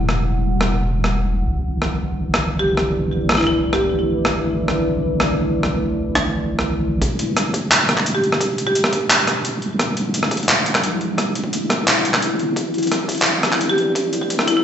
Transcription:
Already playing: wobble bass E1, ambient pad G3 E4 F#5
0.09 cross-stick
0.61 cross-stick
1.04 cross-stick
1.47 wobble bass A1, ambient pad A3 E4 B4 D5
1.82 cross-stick
2.34 cross-stick
2.59 marimba G4
2.77 cross-stick
3.29 cross-stick
3.32 cross-stick
3.35 marimba E4, cross-stick
3.38 cross-stick
3.41 cross-stick
3.44 marimba E4, cross-stick
3.73 marimba G4, cross-stick
4.25 cross-stick
4.68 cross-stick
5.20 cross-stick
5.63 cross-stick
6.15 cross-stick
6.59 cross-stick
7.02 wobble bass E1, ambient pad G3 E4 F#5, kick, closed hi-hat
7.19 closed hi-hat
7.37 cross-stick, closed hi-hat
7.54 kick, closed hi-hat
7.71 clap, closed hi-hat
7.89 cross-stick, closed hi-hat
7.97 clap
8.06 closed hi-hat
8.15 marimba G4
8.24 closed hi-hat
8.32 cross-stick
8.41 wobble bass E1, kick, closed hi-hat
8.58 closed hi-hat
8.67 marimba G4, kick
8.75 closed hi-hat
8.84 cross-stick
8.93 kick, closed hi-hat
9.10 clap, closed hi-hat
9.27 cross-stick, closed hi-hat
9.45 closed hi-hat
9.62 closed hi-hat
9.79 wobble bass E1, kick, cross-stick, closed hi-hat
9.97 closed hi-hat
10.14 closed hi-hat
10.23 cross-stick
10.31 kick, closed hi-hat
10.37 closed hi-hat
10.43 closed hi-hat
10.49 clap
10.66 closed hi-hat
10.75 cross-stick, clap
10.84 wobble bass B1, closed hi-hat
11.01 closed hi-hat
11.18 wobble bass E1, kick, cross-stick, closed hi-hat
11.35 closed hi-hat
11.44 kick
11.53 closed hi-hat
11.70 kick, cross-stick, closed hi-hat
11.88 clap, closed hi-hat
12.05 wobble bass E1, closed hi-hat
12.14 cross-stick, clap
12.22 closed hi-hat
12.39 wobble bass G1, closed hi-hat
12.56 wobble bass A1, ambient pad A3 B4 D5, kick, closed hi-hat
12.74 closed hi-hat
12.78 closed hi-hat
12.83 closed hi-hat
12.87 closed hi-hat
12.92 cross-stick, closed hi-hat
13.08 kick, closed hi-hat
13.12 closed hi-hat
13.15 closed hi-hat
13.18 closed hi-hat
13.21 clap, closed hi-hat
13.23 closed hi-hat
13.26 closed hi-hat
13.43 cross-stick, closed hi-hat
13.52 clap
13.61 closed hi-hat
13.70 marimba G4
13.78 closed hi-hat
13.95 wobble bass A1, kick, closed hi-hat
14.13 closed hi-hat
14.21 kick
14.30 closed hi-hat
14.39 cross-stick
14.47 marimba E4, kick, closed hi-hat
14.57 marimba E4

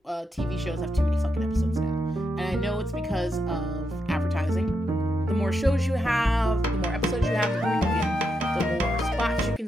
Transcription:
0.38 upright bass A#1, grand piano D3 D4
0.77 grand piano F3 F4
0.97 upright bass D2, grand piano D4 D5
1.37 grand piano A3 A4
1.55 upright bass D#2
1.76 grand piano D#3 D#4
2.16 grand piano G3 G4
2.52 upright bass A#1, grand piano A#3 A#4
2.93 grand piano D#4 D#5
3.10 upright bass A#1
3.32 grand piano F3 F4
3.51 grand piano D3 D4
3.91 grand piano F3 F4
4.09 upright bass F2, grand piano D4 D5
4.49 grand piano A3 A4
4.68 upright bass F2
4.88 grand piano D#3 D#4
5.27 grand piano A3 A4
5.65 upright bass F2, grand piano C4 C5
6.05 upright bass C2, grand piano D#4 D#5
6.25 upright bass A#1
6.44 grand piano F3 F4
6.64 grand piano D3 D4, high bongo, high conga, high timbale
6.84 high conga, high timbale
7.03 grand piano F3 F4, high bongo, high conga, high timbale, low timbale
7.22 upright bass A#2, grand piano D4 D5, mandolin C5, flute D#5, high bongo, high conga
7.42 mandolin A#4, flute D5, high bongo, high conga, high timbale
7.62 grand piano A3 A4, mandolin G5, flute A#5, high conga
7.81 upright bass D#2, mandolin F5, flute A5, high bongo, low bongo, high conga, high timbale, low timbale
8.00 grand piano D#4 D#5, mandolin D#5, flute G5, high bongo, high conga, high timbale
8.21 high bongo, high conga, high timbale
8.40 grand piano A#3 A#4, mandolin D#5, flute G5, high conga, high timbale
8.60 mandolin A#4, flute D#5, high bongo, high conga, high timbale, low timbale
8.80 upright bass A#1, grand piano G3 G4, mandolin C#5, flute F5, high bongo, high conga, high timbale
8.99 grand piano D#4 D#5, mandolin D#5, flute G5, high bongo, high conga
9.12 mandolin A#4, flute D5
9.19 grand piano A#3 A#4, mandolin A#4, flute D#5, high conga, high timbale
9.38 upright bass G#1, high bongo, low bongo, high conga, high timbale, low timbale

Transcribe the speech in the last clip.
uh, TV shows have too many fucking episodes now, and I know it's because of advertising. The more shows you have, the more episodes you have, the more you can, the more spots you can